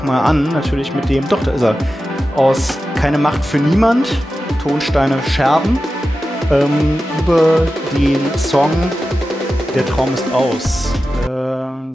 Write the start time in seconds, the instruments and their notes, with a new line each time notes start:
Already playing: tine electric piano F3 C4 E4 G4 A4, riser
0.07 supersaw synth F3 C4 E4 A4 C5, closed hi-hat
0.17 supersaw synth F3 C4 E4 A4 C5, soft synth lead C5
0.26 kick, snare, closed hi-hat
0.43 tine electric piano F3 C4 E4 G4, supersaw synth F3 C4 E4 A4 C5, closed hi-hat
0.47 tine electric piano A4, closed hi-hat
0.56 supersaw synth F3 C4 E4 A4 C5, soft synth lead C5
0.64 supersaw synth F3 C4 E4 A4 E5, kick, snare, closed hi-hat
0.84 supersaw synth F3 C4 E4 A4 E5, closed hi-hat
0.94 supersaw synth F3 C4 E4 A4 D5, soft synth lead F5
1.03 kick, snare, closed hi-hat
1.13 supersaw synth F3 C4 E4 A4 D5, closed hi-hat
1.22 supersaw synth F3 C4 E4 A4 C5, soft synth lead G5, closed hi-hat
1.26 closed hi-hat
1.29 closed hi-hat
1.39 supersaw synth F3 G4 B4, tine electric piano G3 D4 F4 A4, soft synth lead G5, kick, snare, closed hi-hat
1.43 tine electric piano B4
1.61 supersaw synth F3 B3 D4 G4 B4, soft synth lead E5, closed hi-hat
1.71 supersaw synth F3 B3 D4 G4 B4
1.80 supersaw synth F3 B3 D4 G4 B4, soft synth lead E5, kick, snare, closed hi-hat
1.97 supersaw synth F3 B3 D4 G4 B4, tine electric piano G3 D4 F4 A4, closed hi-hat
2.01 tine electric piano B4, closed hi-hat
2.10 supersaw synth F3 B3 D4 G4 B4, soft synth lead G5
2.18 supersaw synth F3 B3 D4 G4 E5, kick, snare, closed hi-hat
2.38 supersaw synth F3 B3 D4 G4 E5, soft synth lead B5, closed hi-hat
2.48 supersaw synth F3 B3 D4 G4 D5
2.57 kick, snare, closed hi-hat
2.67 supersaw synth F3 B3 D4 G4 D5, soft synth lead G5, closed hi-hat
2.76 supersaw synth F3 B3 D4 G4 B4, closed hi-hat
2.80 closed hi-hat
2.83 closed hi-hat
2.87 soft synth lead G5
2.93 supersaw synth F3 B3 D4 G4 B4, tine electric piano G3 D4 F4 A4 B4, kick, snare, closed hi-hat
3.06 soft synth lead E5
3.15 supersaw synth F3 B3 D4 G4 B4, closed hi-hat
3.25 supersaw synth F3 B3 D4 G4 B4, soft synth lead D5
3.34 supersaw synth F3 B3 D4 G4 B4, kick, snare, closed hi-hat
3.51 supersaw synth F3 B3 D4 G4 B4, tine electric piano G3 D4 F4 A4 B4, closed hi-hat
3.58 closed hi-hat
3.64 supersaw synth F3 B3 D4 G4 B4, soft synth lead D5
3.72 supersaw synth F3 B3 E5, kick, snare, closed hi-hat
3.91 supersaw synth F3 B3 D4 G4 E5, closed hi-hat
4.02 supersaw synth F3 B3 D4 G4 D5, soft synth lead B4
4.11 kick, snare, closed hi-hat
4.21 supersaw synth F3 B3 D4 G4 D5, closed hi-hat
4.30 supersaw synth F3 B3 D4 G4 B4, soft synth lead C5, closed hi-hat
4.33 closed hi-hat
4.36 closed hi-hat
4.49 supersaw synth F#3 D4 A4 B4, soft synth lead A5, kick, snare, closed hi-hat
4.60 synth arpeggio sound D4
4.68 supersaw synth F#3 B3 D4 A4 B4, synth arpeggio sound B4, soft synth lead F5, snare, closed hi-hat
4.79 supersaw synth F#3 B3 D4 A4 B4, synth arpeggio sound D4
4.88 supersaw synth F#3 B3 D4 A4 B4, soft synth lead E5, kick, snare, closed hi-hat
4.98 synth arpeggio sound F#4
5.07 supersaw synth F#3 B3 D4 A4 B4, synth arpeggio sound F#5, snare, closed hi-hat
5.12 closed hi-hat
5.18 supersaw synth F#3 B3 D4 A4 B4, synth arpeggio sound A4, soft synth lead A5
5.26 supersaw synth F#3 B3 A4 E5, kick, snare, closed hi-hat
5.37 synth arpeggio sound D4
5.45 supersaw synth F#3 B3 D4 A4 E5, synth arpeggio sound B4, soft synth lead B5, snare, closed hi-hat
5.56 supersaw synth F#3 B3 D4 A4 D5, synth arpeggio sound D4
5.65 kick, snare, closed hi-hat
5.75 supersaw synth F#3 B3 D4 A4 D5, synth arpeggio sound F#4, soft synth lead A5, closed hi-hat
5.84 supersaw synth F#3 B3 D4 A4 B4, synth arpeggio sound F#5, snare, closed hi-hat, open hi-hat
5.90 closed hi-hat
5.94 synth arpeggio sound A4, soft synth lead A5
6.03 supersaw synth F#3 B3 D4 A4 B4, kick, snare, closed hi-hat
6.14 synth arpeggio sound D4, soft synth lead F5
6.22 supersaw synth F#3 B3 D4 A4 B4, synth arpeggio sound B4, snare, closed hi-hat
6.33 supersaw synth F#3 B3 D4 A4 B4, synth arpeggio sound D4, soft synth lead E5
6.42 supersaw synth F#3 B3 D4 B4, kick, snare, closed hi-hat
6.52 synth arpeggio sound F#4
6.61 supersaw synth F#3 B3 D4 A4 B4, synth arpeggio sound F#5, snare, closed hi-hat
6.66 closed hi-hat
6.71 supersaw synth F#3 B3 D4 A4 B4, synth arpeggio sound A4, soft synth lead E5
6.80 supersaw synth F#3 B3 D4 A4, kick, snare, closed hi-hat
6.90 synth arpeggio sound D4
6.99 supersaw synth F#3 B3 D4 A4 E5, synth arpeggio sound B4, snare, closed hi-hat
7.10 supersaw synth F#3 B3 D4 A4 D5, synth arpeggio sound D4, soft synth lead A5
7.19 kick, snare, closed hi-hat
7.29 supersaw synth F#3 B3 D4 A4 D5, synth arpeggio sound F#4, closed hi-hat
7.38 supersaw synth G3 C4 E4 A4 B4, synth arpeggio sound E5, soft synth lead B5, snare, closed hi-hat, open hi-hat
7.44 closed hi-hat
7.48 synth arpeggio sound A4
7.57 supersaw synth G3 C4 E4 A4 B4, soft synth lead E5, kick, snare, closed hi-hat
7.67 synth arpeggio sound E4, snare
7.76 supersaw synth G3 C4 E4 A4 B4, synth arpeggio sound B4, soft synth lead C5, snare, closed hi-hat
7.86 supersaw synth G3 C4 E4 A4 B4, synth arpeggio sound E4, snare
7.95 supersaw synth G3 C4 E4 A4 B4, soft synth lead C5, kick, snare, closed hi-hat
8.06 synth arpeggio sound G4, snare
8.15 supersaw synth G3 C4 E4 A4 B4, synth arpeggio sound E5, snare, closed hi-hat
8.20 closed hi-hat
8.25 supersaw synth G3 C4 E4 A4 B4, synth arpeggio sound A4, soft synth lead E5, snare
8.34 supersaw synth G3 D5, kick, snare, closed hi-hat
8.44 synth arpeggio sound E4, snare
8.53 supersaw synth G3 C4 E4 A4 D5, synth arpeggio sound B4, soft synth lead G5, snare, closed hi-hat
8.63 supersaw synth G3 C4 E4 A4 C5, synth arpeggio sound E4, snare
8.72 kick, snare, closed hi-hat
8.83 supersaw synth G3 C4 E4 A4 C5, synth arpeggio sound G4, soft synth lead E5, snare, closed hi-hat
8.92 supersaw synth G3 C4 E4 A4 B4, synth arpeggio sound E5, snare, closed hi-hat, open hi-hat
8.98 closed hi-hat
9.02 synth arpeggio sound A4, soft synth lead E5, snare
9.11 supersaw synth G3 C4 E4 A4, kick, snare, closed hi-hat
9.21 synth arpeggio sound E4, soft synth lead C5, snare
9.30 supersaw synth G3 C4 E4 A4 B4, synth arpeggio sound B4, snare, closed hi-hat
9.40 supersaw synth G3 C4 E4 A4 B4, synth arpeggio sound E4, soft synth lead B4, snare
9.49 supersaw synth G3 C4 E4 A4 B4, kick, snare, closed hi-hat
9.60 synth arpeggio sound G4, snare
9.68 supersaw synth G3 C4 E4 A4 B4, synth arpeggio sound E5, snare, closed hi-hat
9.74 closed hi-hat
9.79 supersaw synth G3 C4 E4 A4 B4, synth arpeggio sound A4, soft synth lead B4, snare
9.88 supersaw synth G3 C4 E4 A4, kick, snare, closed hi-hat, swell
9.98 synth arpeggio sound E4, snare
10.07 supersaw synth G3 C4 E4 A4 D5, synth arpeggio sound E5, snare, closed hi-hat
10.17 supersaw synth G3 C4 E4 A4 C5, synth arpeggio sound B4, soft synth lead C5, snare
10.26 snare
10.39 snare
10.52 snare
10.65 detuned saw bass F1, supersaw synth F3 C4 E4 A4 C5, synth arpeggio sound E4, soft synth lead F5, digital synth lead C6, kick, closed hi-hat, crash
10.84 detuned saw bass F1, supersaw synth F3 C4 E4 A4 C5, synth arpeggio sound A4, soft synth lead D5, digital synth lead C6, closed hi-hat
10.94 detuned saw bass F1, supersaw synth F3, synth arpeggio sound E4, digital synth lead C6, kick, snare
11.03 detuned saw bass F1, supersaw synth F3 C4 E4 A4 C5, synth arpeggio sound A4, soft synth lead D5, digital synth lead C6, closed hi-hat
11.14 snare
11.22 detuned saw bass F1, supersaw synth F3 C4 E4 A4 C5, synth arpeggio sound A5, digital synth lead C6, closed hi-hat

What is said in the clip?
mal an, natürlich mit dem, doch, da ist er, aus Keine Macht für Niemand, Tonsteine Scherben, ähm, über den Song Der Traum ist aus. Äh,